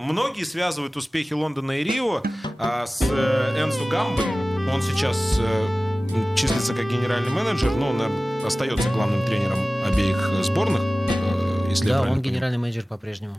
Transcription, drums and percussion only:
0, 0, Header, 1, 2, 480
1, 0, Start_track
1, 0, Tempo, 768246
1, 1881, Time_signature, 12, 3, 24, 8
1, 7607, End_track
2, 0, Start_track
2, 0, Title_t, "Drums"
2, 1179, Note_on_c, 9, 38, 63
2, 1241, Note_off_c, 9, 38, 0
2, 1401, Note_on_c, 9, 48, 73
2, 1464, Note_off_c, 9, 48, 0
2, 1525, Note_on_c, 9, 47, 66
2, 1587, Note_off_c, 9, 47, 0
2, 1647, Note_on_c, 9, 47, 76
2, 1709, Note_off_c, 9, 47, 0
2, 1885, Note_on_c, 9, 36, 80
2, 1887, Note_on_c, 9, 42, 69
2, 1948, Note_off_c, 9, 36, 0
2, 1950, Note_off_c, 9, 42, 0
2, 2369, Note_on_c, 9, 42, 58
2, 2432, Note_off_c, 9, 42, 0
2, 2604, Note_on_c, 9, 42, 75
2, 2619, Note_on_c, 9, 38, 79
2, 2667, Note_off_c, 9, 42, 0
2, 2681, Note_off_c, 9, 38, 0
2, 3083, Note_on_c, 9, 42, 57
2, 3146, Note_off_c, 9, 42, 0
2, 3324, Note_on_c, 9, 36, 72
2, 3325, Note_on_c, 9, 42, 68
2, 3386, Note_off_c, 9, 36, 0
2, 3387, Note_off_c, 9, 42, 0
2, 3802, Note_on_c, 9, 42, 57
2, 3865, Note_off_c, 9, 42, 0
2, 4045, Note_on_c, 9, 42, 73
2, 4060, Note_on_c, 9, 38, 89
2, 4108, Note_off_c, 9, 42, 0
2, 4122, Note_off_c, 9, 38, 0
2, 4527, Note_on_c, 9, 42, 49
2, 4541, Note_on_c, 9, 38, 26
2, 4589, Note_off_c, 9, 42, 0
2, 4604, Note_off_c, 9, 38, 0
2, 4764, Note_on_c, 9, 36, 85
2, 4767, Note_on_c, 9, 42, 67
2, 4827, Note_off_c, 9, 36, 0
2, 4829, Note_off_c, 9, 42, 0
2, 5246, Note_on_c, 9, 42, 53
2, 5308, Note_off_c, 9, 42, 0
2, 5479, Note_on_c, 9, 42, 65
2, 5494, Note_on_c, 9, 38, 93
2, 5542, Note_off_c, 9, 42, 0
2, 5556, Note_off_c, 9, 38, 0
2, 5967, Note_on_c, 9, 42, 56
2, 6030, Note_off_c, 9, 42, 0
2, 6203, Note_on_c, 9, 36, 70
2, 6205, Note_on_c, 9, 42, 66
2, 6266, Note_off_c, 9, 36, 0
2, 6267, Note_off_c, 9, 42, 0
2, 6683, Note_on_c, 9, 42, 59
2, 6746, Note_off_c, 9, 42, 0
2, 6920, Note_on_c, 9, 42, 71
2, 6934, Note_on_c, 9, 38, 94
2, 6982, Note_off_c, 9, 42, 0
2, 6997, Note_off_c, 9, 38, 0
2, 7396, Note_on_c, 9, 42, 62
2, 7458, Note_off_c, 9, 42, 0
2, 7607, End_track
0, 0, End_of_file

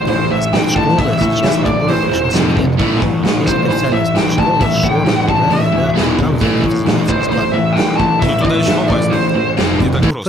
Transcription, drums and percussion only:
0, 0, Header, 1, 2, 480
1, 0, Start_track
1, 0, Key_signature, 0, "minor"
1, 0, Tempo, 452489
1, 1036, Time_signature, 4, 2, 24, 8
1, 10721, End_track
2, 0, Start_track
2, 0, Title_t, "Drums"
2, 75, Note_on_c, 9, 46, 53
2, 181, Note_off_c, 9, 46, 0
2, 560, Note_on_c, 9, 46, 50
2, 572, Note_on_c, 9, 38, 98
2, 666, Note_off_c, 9, 46, 0
2, 678, Note_off_c, 9, 38, 0
2, 699, Note_on_c, 9, 38, 27
2, 805, Note_off_c, 9, 38, 0
2, 806, Note_on_c, 9, 36, 79
2, 912, Note_off_c, 9, 36, 0
2, 939, Note_on_c, 9, 38, 28
2, 1045, Note_off_c, 9, 38, 0
2, 1046, Note_on_c, 9, 36, 102
2, 1051, Note_on_c, 9, 46, 51
2, 1152, Note_off_c, 9, 36, 0
2, 1157, Note_off_c, 9, 46, 0
2, 1284, Note_on_c, 9, 36, 74
2, 1390, Note_off_c, 9, 36, 0
2, 1518, Note_on_c, 9, 46, 49
2, 1530, Note_on_c, 9, 38, 98
2, 1624, Note_off_c, 9, 46, 0
2, 1636, Note_off_c, 9, 38, 0
2, 1762, Note_on_c, 9, 36, 79
2, 1868, Note_off_c, 9, 36, 0
2, 1999, Note_on_c, 9, 46, 47
2, 2105, Note_off_c, 9, 46, 0
2, 2484, Note_on_c, 9, 46, 46
2, 2496, Note_on_c, 9, 38, 103
2, 2591, Note_off_c, 9, 46, 0
2, 2602, Note_off_c, 9, 38, 0
2, 2724, Note_on_c, 9, 36, 78
2, 2830, Note_off_c, 9, 36, 0
2, 2965, Note_on_c, 9, 36, 102
2, 2966, Note_on_c, 9, 46, 47
2, 3071, Note_off_c, 9, 36, 0
2, 3072, Note_off_c, 9, 46, 0
2, 3205, Note_on_c, 9, 36, 75
2, 3311, Note_off_c, 9, 36, 0
2, 3444, Note_on_c, 9, 46, 49
2, 3455, Note_on_c, 9, 38, 97
2, 3550, Note_off_c, 9, 46, 0
2, 3562, Note_off_c, 9, 38, 0
2, 3686, Note_on_c, 9, 36, 74
2, 3792, Note_off_c, 9, 36, 0
2, 3936, Note_on_c, 9, 46, 49
2, 4042, Note_off_c, 9, 46, 0
2, 4408, Note_on_c, 9, 46, 52
2, 4420, Note_on_c, 9, 38, 96
2, 4514, Note_off_c, 9, 46, 0
2, 4526, Note_off_c, 9, 38, 0
2, 4544, Note_on_c, 9, 38, 28
2, 4648, Note_on_c, 9, 36, 80
2, 4650, Note_off_c, 9, 38, 0
2, 4754, Note_off_c, 9, 36, 0
2, 4888, Note_on_c, 9, 36, 102
2, 4888, Note_on_c, 9, 46, 55
2, 4994, Note_off_c, 9, 36, 0
2, 4994, Note_off_c, 9, 46, 0
2, 5127, Note_on_c, 9, 36, 79
2, 5234, Note_off_c, 9, 36, 0
2, 5369, Note_on_c, 9, 46, 49
2, 5381, Note_on_c, 9, 38, 98
2, 5475, Note_off_c, 9, 46, 0
2, 5487, Note_off_c, 9, 38, 0
2, 5606, Note_on_c, 9, 36, 74
2, 5712, Note_off_c, 9, 36, 0
2, 5842, Note_on_c, 9, 46, 50
2, 5948, Note_off_c, 9, 46, 0
2, 6326, Note_on_c, 9, 46, 43
2, 6338, Note_on_c, 9, 38, 96
2, 6432, Note_off_c, 9, 46, 0
2, 6444, Note_off_c, 9, 38, 0
2, 6563, Note_on_c, 9, 36, 82
2, 6669, Note_off_c, 9, 36, 0
2, 6803, Note_on_c, 9, 46, 49
2, 6804, Note_on_c, 9, 36, 102
2, 6909, Note_off_c, 9, 46, 0
2, 6910, Note_off_c, 9, 36, 0
2, 7043, Note_on_c, 9, 36, 72
2, 7149, Note_off_c, 9, 36, 0
2, 7279, Note_on_c, 9, 46, 47
2, 7291, Note_on_c, 9, 38, 94
2, 7385, Note_off_c, 9, 46, 0
2, 7397, Note_off_c, 9, 38, 0
2, 7521, Note_on_c, 9, 36, 77
2, 7627, Note_off_c, 9, 36, 0
2, 7762, Note_on_c, 9, 46, 47
2, 7868, Note_off_c, 9, 46, 0
2, 8240, Note_on_c, 9, 46, 50
2, 8252, Note_on_c, 9, 38, 99
2, 8346, Note_off_c, 9, 46, 0
2, 8358, Note_off_c, 9, 38, 0
2, 8371, Note_on_c, 9, 38, 28
2, 8477, Note_off_c, 9, 38, 0
2, 8482, Note_on_c, 9, 36, 79
2, 8588, Note_off_c, 9, 36, 0
2, 8720, Note_on_c, 9, 46, 57
2, 8722, Note_on_c, 9, 36, 107
2, 8826, Note_off_c, 9, 46, 0
2, 8828, Note_off_c, 9, 36, 0
2, 8961, Note_on_c, 9, 36, 76
2, 9067, Note_off_c, 9, 36, 0
2, 9198, Note_on_c, 9, 46, 53
2, 9210, Note_on_c, 9, 38, 104
2, 9304, Note_off_c, 9, 46, 0
2, 9316, Note_off_c, 9, 38, 0
2, 9441, Note_on_c, 9, 36, 77
2, 9547, Note_off_c, 9, 36, 0
2, 9681, Note_on_c, 9, 46, 51
2, 9787, Note_off_c, 9, 46, 0
2, 10157, Note_on_c, 9, 46, 49
2, 10169, Note_on_c, 9, 38, 100
2, 10263, Note_off_c, 9, 46, 0
2, 10275, Note_off_c, 9, 38, 0
2, 10400, Note_on_c, 9, 36, 76
2, 10506, Note_off_c, 9, 36, 0
2, 10534, Note_on_c, 9, 38, 28
2, 10637, Note_on_c, 9, 46, 52
2, 10639, Note_on_c, 9, 36, 105
2, 10640, Note_off_c, 9, 38, 0
2, 10721, Note_off_c, 9, 36, 0
2, 10721, Note_off_c, 9, 46, 0
2, 10721, End_track
0, 0, End_of_file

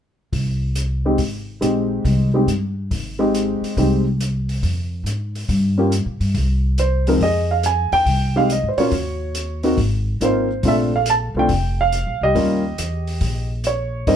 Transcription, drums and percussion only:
0, 0, Header, 1, 2, 480
1, 0, Start_track
1, 0, Key_signature, -4, "minor"
1, 0, Tempo, 429492
1, 370, Time_signature, 4, 2, 24, 8
1, 15819, End_track
2, 0, Start_track
2, 0, Title_t, "Drums"
2, 365, Note_on_c, 9, 36, 28
2, 366, Note_on_c, 9, 46, 32
2, 476, Note_off_c, 9, 36, 0
2, 478, Note_off_c, 9, 46, 0
2, 843, Note_on_c, 9, 42, 41
2, 954, Note_off_c, 9, 42, 0
2, 1320, Note_on_c, 9, 46, 35
2, 1325, Note_on_c, 9, 36, 26
2, 1432, Note_off_c, 9, 46, 0
2, 1437, Note_off_c, 9, 36, 0
2, 1811, Note_on_c, 9, 42, 36
2, 1923, Note_off_c, 9, 42, 0
2, 2289, Note_on_c, 9, 36, 29
2, 2293, Note_on_c, 9, 46, 36
2, 2401, Note_off_c, 9, 36, 0
2, 2405, Note_off_c, 9, 46, 0
2, 2773, Note_on_c, 9, 42, 40
2, 2885, Note_off_c, 9, 42, 0
2, 3253, Note_on_c, 9, 46, 35
2, 3254, Note_on_c, 9, 36, 30
2, 3365, Note_off_c, 9, 46, 0
2, 3366, Note_off_c, 9, 36, 0
2, 3738, Note_on_c, 9, 42, 38
2, 3850, Note_off_c, 9, 42, 0
2, 4067, Note_on_c, 9, 46, 31
2, 4179, Note_off_c, 9, 46, 0
2, 4214, Note_on_c, 9, 36, 29
2, 4217, Note_on_c, 9, 46, 35
2, 4326, Note_off_c, 9, 36, 0
2, 4329, Note_off_c, 9, 46, 0
2, 4699, Note_on_c, 9, 42, 39
2, 4811, Note_off_c, 9, 42, 0
2, 5018, Note_on_c, 9, 46, 29
2, 5130, Note_off_c, 9, 46, 0
2, 5172, Note_on_c, 9, 36, 29
2, 5175, Note_on_c, 9, 46, 33
2, 5284, Note_off_c, 9, 36, 0
2, 5286, Note_off_c, 9, 46, 0
2, 5658, Note_on_c, 9, 42, 39
2, 5769, Note_off_c, 9, 42, 0
2, 5983, Note_on_c, 9, 46, 29
2, 6095, Note_off_c, 9, 46, 0
2, 6133, Note_on_c, 9, 36, 29
2, 6135, Note_on_c, 9, 46, 38
2, 6245, Note_off_c, 9, 36, 0
2, 6247, Note_off_c, 9, 46, 0
2, 6616, Note_on_c, 9, 42, 43
2, 6727, Note_off_c, 9, 42, 0
2, 6937, Note_on_c, 9, 46, 29
2, 7048, Note_off_c, 9, 46, 0
2, 7092, Note_on_c, 9, 46, 35
2, 7094, Note_on_c, 9, 36, 28
2, 7203, Note_off_c, 9, 46, 0
2, 7206, Note_off_c, 9, 36, 0
2, 7575, Note_on_c, 9, 42, 39
2, 7687, Note_off_c, 9, 42, 0
2, 7899, Note_on_c, 9, 46, 31
2, 8011, Note_off_c, 9, 46, 0
2, 8053, Note_on_c, 9, 46, 37
2, 8054, Note_on_c, 9, 36, 28
2, 8165, Note_off_c, 9, 36, 0
2, 8165, Note_off_c, 9, 46, 0
2, 8531, Note_on_c, 9, 42, 45
2, 8643, Note_off_c, 9, 42, 0
2, 8854, Note_on_c, 9, 46, 29
2, 8966, Note_off_c, 9, 46, 0
2, 9009, Note_on_c, 9, 36, 28
2, 9011, Note_on_c, 9, 46, 37
2, 9121, Note_off_c, 9, 36, 0
2, 9123, Note_off_c, 9, 46, 0
2, 9496, Note_on_c, 9, 42, 44
2, 9607, Note_off_c, 9, 42, 0
2, 9809, Note_on_c, 9, 46, 32
2, 9921, Note_off_c, 9, 46, 0
2, 9962, Note_on_c, 9, 46, 40
2, 9967, Note_on_c, 9, 36, 28
2, 10074, Note_off_c, 9, 46, 0
2, 10079, Note_off_c, 9, 36, 0
2, 10446, Note_on_c, 9, 42, 42
2, 10557, Note_off_c, 9, 42, 0
2, 10764, Note_on_c, 9, 46, 30
2, 10876, Note_off_c, 9, 46, 0
2, 10924, Note_on_c, 9, 46, 37
2, 10926, Note_on_c, 9, 36, 30
2, 11036, Note_off_c, 9, 46, 0
2, 11037, Note_off_c, 9, 36, 0
2, 11410, Note_on_c, 9, 42, 42
2, 11522, Note_off_c, 9, 42, 0
2, 11882, Note_on_c, 9, 46, 37
2, 11885, Note_on_c, 9, 36, 32
2, 11993, Note_off_c, 9, 46, 0
2, 11997, Note_off_c, 9, 36, 0
2, 12357, Note_on_c, 9, 42, 46
2, 12469, Note_off_c, 9, 42, 0
2, 12839, Note_on_c, 9, 46, 35
2, 12845, Note_on_c, 9, 36, 30
2, 12951, Note_off_c, 9, 46, 0
2, 12956, Note_off_c, 9, 36, 0
2, 13326, Note_on_c, 9, 42, 38
2, 13437, Note_off_c, 9, 42, 0
2, 13808, Note_on_c, 9, 36, 29
2, 13808, Note_on_c, 9, 46, 36
2, 13919, Note_off_c, 9, 46, 0
2, 13920, Note_off_c, 9, 36, 0
2, 14285, Note_on_c, 9, 42, 48
2, 14397, Note_off_c, 9, 42, 0
2, 14610, Note_on_c, 9, 46, 29
2, 14722, Note_off_c, 9, 46, 0
2, 14761, Note_on_c, 9, 46, 38
2, 14765, Note_on_c, 9, 36, 30
2, 14873, Note_off_c, 9, 46, 0
2, 14877, Note_off_c, 9, 36, 0
2, 15241, Note_on_c, 9, 42, 42
2, 15353, Note_off_c, 9, 42, 0
2, 15725, Note_on_c, 9, 46, 38
2, 15726, Note_on_c, 9, 36, 31
2, 15819, Note_off_c, 9, 36, 0
2, 15819, Note_off_c, 9, 46, 0
2, 15819, End_track
0, 0, End_of_file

